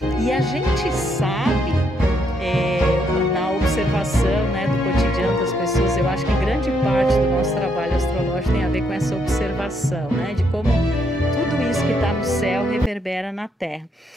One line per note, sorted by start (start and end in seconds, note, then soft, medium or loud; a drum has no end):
0.00 2.00 C4 medium
0.00 0.13 D#4 medium
0.00 4.14 D#4 medium
0.00 0.11 G#4 medium
0.00 2.00 G#4 medium
0.00 0.10 C5 medium
0.00 0.11 C5 medium
0.00 0.11 D#5 medium
0.00 2.00 G#5 medium
0.12 0.92 F#4 loud
0.12 0.91 F#5 medium
0.38 0.47 C2 medium
0.38 0.46 C3 medium
0.38 0.47 G#4 medium
0.38 0.47 C5 medium
0.38 0.49 C5 medium
0.38 0.49 D#5 medium
0.38 taiko mid medium
0.66 0.74 C2 loud
0.66 0.74 C3 loud
0.66 0.91 G#4 loud
0.66 0.91 G#4 medium
0.66 0.91 C5 loud
0.66 taiko medium
0.92 1.01 C2 medium
0.92 1.00 C3 medium
0.92 1.11 D#3 medium
0.92 1.11 G#3 medium
0.92 1.31 F4 loud
0.92 1.01 G#4 medium
0.92 1.00 C5 medium
0.92 1.02 D#5 medium
0.92 1.46 F5 medium
0.92 1.02 G#5 medium
1.19 taiko mid medium
1.46 1.54 C2 loud
1.46 1.55 C3 loud
1.46 1.73 D#4 loud
1.46 1.71 G#4 medium
1.46 1.71 G#4 loud
1.46 1.71 C5 medium
1.46 1.73 D#5 medium
1.46 taiko high medium
1.73 1.81 C2 medium
1.73 1.82 C3 medium
1.73 1.81 G#4 medium
1.73 1.81 C5 medium
1.73 1.82 D#5 medium
1.73 1.82 G#5 medium
1.73 taiko low loud
2.00 2.09 D#2 loud
2.00 2.08 D#3 loud
2.00 2.19 F#3 medium
2.00 3.03 A#3 loud
2.00 2.19 A#3 medium
2.00 6.29 C#4 loud
2.00 3.03 A#4 loud
2.00 6.29 A#4 medium
2.00 2.25 A#4 medium
2.00 2.26 A#4 loud
2.00 2.25 C#5 medium
2.00 2.25 C#5 loud
2.00 4.15 F#5 loud
2.00 taiko loud
2.54 2.63 D#2 medium
2.54 2.62 D#3 medium
2.54 2.62 A#4 medium
2.54 2.62 C#5 medium
2.54 2.62 D#5 medium
2.54 taiko mid medium
2.80 2.89 D#2 loud
2.80 2.89 D#3 loud
2.80 3.05 A#4 loud
2.80 3.05 C#5 medium
2.80 3.06 C#5 loud
2.80 taiko medium
3.07 3.16 D#2 medium
3.07 3.16 D#3 medium
3.07 3.26 F#3 medium
3.07 3.26 A#3 medium
3.07 3.34 F#4 loud
3.07 3.15 A#4 medium
3.07 3.15 C#5 medium
3.07 3.15 D#5 medium
3.07 3.34 F#5 loud
3.07 3.15 F#5 medium
3.34 4.16 D#4 loud
3.34 4.13 D#5 loud
3.60 3.70 D#2 loud
3.60 3.69 D#3 loud
3.60 3.86 A#4 medium
3.60 3.87 A#4 medium
3.60 3.86 C#5 loud
3.60 taiko medium
3.87 3.96 D#2 medium
3.87 3.97 D#3 medium
3.87 3.97 A#4 medium
3.87 3.96 C#5 medium
3.87 3.96 D#5 medium
3.87 3.96 F#5 medium
3.87 taiko mid medium
4.13 4.23 A#1 loud
4.13 4.91 A#2 medium
4.13 4.23 A#2 loud
4.13 4.34 F3 medium
4.13 4.34 A#3 medium
4.13 5.20 C#4 loud
4.13 4.39 F4 loud
4.13 6.29 F4 loud
4.13 4.39 A#4 medium
4.13 4.40 A#4 loud
4.13 5.22 C#5 loud
4.13 4.40 C#5 medium
4.13 6.29 F5 loud
4.13 taiko loud
4.67 4.76 A#1 medium
4.67 4.77 A#2 medium
4.67 4.76 A#4 medium
4.67 4.77 A#4 medium
4.67 4.76 C#5 medium
4.67 4.77 C#5 medium
4.67 taiko mid medium
4.94 5.03 A#1 loud
4.94 5.03 A#2 loud
4.94 5.20 F4 medium
4.94 5.20 A#4 medium
4.94 5.20 A#4 loud
4.94 5.20 C#5 loud
4.94 taiko medium
5.21 5.29 A#1 medium
5.21 5.29 A#2 medium
5.21 5.41 F3 medium
5.21 5.41 A#3 medium
5.21 5.30 A#4 medium
5.21 5.49 A#4 loud
5.21 5.29 C#5 medium
5.21 5.30 C#5 medium
5.21 5.29 F5 medium
5.21 5.49 A#5 loud
5.49 6.02 F4 loud
5.49 6.02 F5 medium
5.74 5.83 A#1 medium
5.74 5.82 A#2 loud
5.74 6.00 F4 medium
5.74 6.00 A#4 medium
5.74 6.00 C#5 medium
5.74 taiko medium
6.01 6.10 A#1 medium
6.01 6.09 A#2 medium
6.01 6.29 C#4 loud
6.01 6.10 A#4 medium
6.01 6.09 C#5 medium
6.01 6.10 C#5 medium
6.01 6.29 C#5 medium
6.01 6.09 F5 medium
6.01 taiko mid medium
6.27 6.37 C2 medium
6.27 6.37 C3 loud
6.27 6.47 D#3 medium
6.27 6.47 G#3 medium
6.27 7.38 C4 loud
6.27 8.46 D#4 loud
6.27 6.53 G#4 medium
6.27 6.54 G#4 loud
6.27 8.45 G#4 loud
6.27 6.53 C5 medium
6.27 8.46 C5 loud
6.27 7.37 C5 loud
6.27 8.45 D#5 loud
6.27 taiko loud
6.82 6.91 C2 medium
6.82 6.91 C3 medium
6.82 6.90 G#4 medium
6.82 6.91 C5 medium
6.82 6.91 D#5 medium
6.82 taiko mid medium
7.08 7.18 C2 medium
7.08 7.18 C3 loud
7.08 7.33 G#4 medium
7.08 7.35 G#4 medium
7.08 7.35 C5 medium
7.08 taiko medium
7.35 7.44 C2 medium
7.35 7.45 C3 medium
7.35 7.56 D#3 medium
7.35 7.56 G#3 medium
7.35 7.43 G#4 medium
7.35 7.91 G#4 loud
7.35 7.45 D#5 medium
7.35 7.45 G#5 medium
7.35 7.90 G#5 medium
7.89 7.98 C2 medium
7.89 7.99 C3 medium
7.89 8.46 F4 loud
7.89 8.16 G#4 medium
7.89 8.16 C5 medium
7.89 8.46 F5 medium
7.89 taiko medium
8.17 8.26 C2 medium
8.17 8.27 C3 medium
8.17 8.27 G#4 medium
8.17 8.26 D#5 medium
8.17 8.25 G#5 medium
8.17 taiko mid medium
8.45 8.54 B1 medium
8.45 8.55 B2 medium
8.45 8.65 F#3 medium
8.45 8.65 A3 medium
8.45 10.38 B3 medium
8.45 10.11 D#4 medium
8.45 8.72 F#4 medium
8.45 10.38 A4 medium
8.45 8.71 A4 medium
8.45 8.71 B4 medium
8.45 8.72 B4 medium
8.45 10.38 B4 medium
8.45 10.11 D#5 medium
8.45 10.38 F#5 medium
8.45 taiko loud
9.00 9.08 B1 medium
9.00 9.10 B2 medium
9.00 9.09 A4 medium
9.00 9.09 A4 soft
9.00 9.09 B4 medium
9.00 9.08 D#5 soft
9.00 taiko mid medium
9.27 9.36 B1 medium
9.27 9.37 B2 medium
9.27 9.53 F#4 medium
9.27 9.54 A4 medium
9.27 9.53 B4 medium
9.27 9.54 B4 medium
9.27 taiko medium
9.55 9.63 B1 medium
9.55 9.63 B2 medium
9.55 9.74 F#3 medium
9.55 9.75 A3 medium
9.55 9.64 A4 medium
9.55 9.64 B4 medium
9.55 9.65 B4 medium
9.55 9.64 F#5 medium
9.84 taiko mid medium
10.10 10.18 B1 medium
10.10 10.19 B2 medium
10.10 10.36 F#4 medium
10.10 10.36 A4 medium
10.10 10.36 B4 medium
10.10 taiko high medium
10.38 10.46 B1 medium
10.38 10.47 B2 medium
10.38 10.48 A4 medium
10.38 10.47 B4 medium
10.38 10.48 B4 medium
10.38 10.46 F#5 medium
10.38 taiko low loud
10.65 10.73 E1 medium
10.65 10.74 E2 medium
10.65 12.78 G3 medium
10.65 12.86 B3 medium
10.65 10.91 E4 loud
10.65 10.91 E4 medium
10.65 12.78 G4 medium
10.65 11.17 G4 medium
10.65 12.86 B4 medium
10.65 10.91 D5 medium
10.65 12.78 E5 medium
10.65 10.94 E5 medium
10.65 10.91 E5 medium
10.65 taiko loud
10.92 11.72 D4 loud
10.92 11.74 D5 medium
11.19 11.27 E1 medium
11.19 11.28 E2 medium
11.19 11.47 A4 medium
11.19 11.29 B4 medium
11.19 11.29 G5 medium
11.19 taiko low medium
11.47 11.55 E1 medium
11.47 11.56 E2 medium
11.47 11.55 G4 medium
11.47 11.74 B4 medium
11.47 11.55 E5 medium
11.73 11.81 E1 medium
11.73 11.82 E2 medium
11.73 12.02 C#4 loud
11.73 11.99 E4 medium
11.73 12.28 A4 medium
11.73 12.00 C#5 medium
11.73 12.03 C#5 medium
11.73 11.99 D5 loud
12.00 12.08 E1 medium
12.00 12.09 E2 medium
12.00 12.82 B3 loud
12.00 12.09 G4 medium
12.00 12.83 B4 medium
12.00 12.82 B4 medium
12.00 12.09 E5 medium
12.00 taiko low medium
12.27 12.35 E1 medium
12.27 12.37 E2 medium
12.27 12.55 G4 medium
12.27 12.36 B4 medium
12.27 12.36 G5 medium
12.55 12.81 A4 medium
12.81 12.86 B1 loud
12.81 12.86 F#3 loud
12.81 12.86 D4 medium
12.81 12.86 D4 loud
12.81 12.86 F#4 loud
12.81 12.86 B4 medium
12.81 12.86 D5 loud
12.81 12.86 F#5 loud
12.81 taiko loud